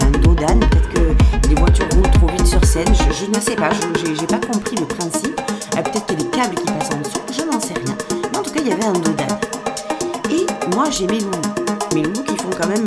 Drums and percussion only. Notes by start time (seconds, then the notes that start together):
0.01 closed hi-hat
0.14 cross-stick, closed hi-hat, high conga
0.24 kick
0.38 cross-stick, cowbell
0.48 closed hi-hat, high conga
0.62 cross-stick
0.72 kick, cross-stick
0.96 cross-stick, closed hi-hat
1.20 kick, cross-stick, cowbell
1.44 cross-stick, closed hi-hat
1.57 closed hi-hat, cowbell
1.67 kick, cross-stick
1.81 cross-stick
1.91 closed hi-hat
2.04 cross-stick, closed hi-hat, cowbell
2.15 kick
2.28 cross-stick, cowbell
2.39 closed hi-hat, high conga
2.63 kick, cross-stick
2.76 high conga
2.86 closed hi-hat, cowbell
3.00 cowbell
3.10 cross-stick
3.34 closed hi-hat
3.47 cross-stick, closed hi-hat
3.58 cross-stick
3.71 cross-stick, cowbell
3.82 closed hi-hat
3.95 cross-stick, closed hi-hat, high conga
4.05 cross-stick, closed hi-hat
4.19 closed hi-hat, cowbell
4.29 closed hi-hat, high conga
4.42 cross-stick, closed hi-hat
4.53 closed hi-hat
4.66 cross-stick, closed hi-hat
4.77 closed hi-hat, cowbell
4.90 cross-stick, closed hi-hat
5.01 closed hi-hat
5.14 closed hi-hat
5.24 cross-stick, closed hi-hat
5.38 closed hi-hat, cowbell
5.48 cross-stick, closed hi-hat
5.62 closed hi-hat
5.72 cross-stick, closed hi-hat
5.85 closed hi-hat, cowbell
5.96 closed hi-hat, cowbell
6.09 cross-stick, closed hi-hat, cowbell
6.20 closed hi-hat, high conga
6.33 cross-stick, closed hi-hat
6.44 closed hi-hat
6.57 cross-stick, closed hi-hat, cowbell, high conga
6.67 closed hi-hat, cowbell
6.81 closed hi-hat, cowbell
6.91 cross-stick, closed hi-hat
7.04 closed hi-hat
7.15 cross-stick, closed hi-hat, cowbell
7.28 closed hi-hat
7.39 cross-stick, closed hi-hat
7.52 closed hi-hat
7.63 closed hi-hat
7.76 cross-stick, closed hi-hat, cowbell, high conga
7.86 closed hi-hat
8.00 cross-stick, closed hi-hat
8.10 closed hi-hat, high conga
8.23 cross-stick, closed hi-hat
8.34 closed hi-hat, cowbell
8.47 closed hi-hat
8.58 cross-stick, closed hi-hat
8.71 closed hi-hat
8.82 cross-stick, closed hi-hat
8.95 closed hi-hat, cowbell
9.05 cross-stick, closed hi-hat
9.19 closed hi-hat, cowbell
9.29 closed hi-hat
9.42 cross-stick, closed hi-hat
9.53 closed hi-hat, cowbell
9.66 cross-stick, closed hi-hat, cowbell
9.77 closed hi-hat
9.90 cross-stick, closed hi-hat, cowbell
10.01 closed hi-hat, high conga
10.14 closed hi-hat, cowbell
10.24 cross-stick, closed hi-hat
10.38 closed hi-hat, high conga
10.48 cross-stick, closed hi-hat, cowbell
10.62 closed hi-hat, cowbell
10.72 cross-stick, closed hi-hat, cowbell
10.85 closed hi-hat
10.96 closed hi-hat
11.09 cross-stick, closed hi-hat
11.20 closed hi-hat
11.33 cross-stick, closed hi-hat, cowbell
11.43 closed hi-hat
11.57 cross-stick, closed hi-hat, high conga
11.67 cross-stick, closed hi-hat
11.81 closed hi-hat, cowbell
11.91 closed hi-hat, high conga
12.04 cross-stick, closed hi-hat
12.15 closed hi-hat
12.28 cross-stick, closed hi-hat
12.39 closed hi-hat, cowbell
12.52 cross-stick, closed hi-hat
12.63 closed hi-hat
12.76 closed hi-hat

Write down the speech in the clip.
a un dos d'âne. Peut-être que les voitures roulent trop vite sur scène. Je, ne sais pas. Je n'ai pas compris le principe. Euh, peut-être qu'il y a des câbles qui passent en dessous. Je n'en sais rien. Mais en tout cas, il y avait un dos d'âne. Et moi, j'ai mes loulous. Mes loulous qui font quand même